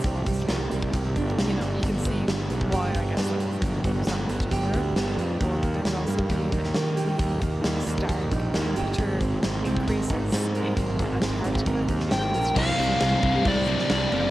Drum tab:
CC |----------------|----------------|----------------|----------------|
HH |x-x-x-x-x-x-x-x-|x-x-x-x-x-x-x-x-|x-x-x-x-x-x-x-x-|x-x-x-x-x-x-x-x-|
SD |----o-------o-o-|----o-------o---|----o-------o---|----o------oo---|
BD |o-o----oo-o-----|o-o----oo-o-----|o-o----oo-o-----|o-o----oo-o-----|

CC |----------------|----------------|----------------|x-x-x-x-x-x-x-x-|
HH |x-x-x-x-x-x-x-x-|x-x-x-x-x-x-x-x-|x-x-x-x-x-x-x-x-|----------------|
SD |----o-------o---|----o-------o---|----o------oo---|----o------oo---|
BD |o-o----oo-o-----|o-o----oo-o-----|o-o----oo-o-----|o-----o-o-------|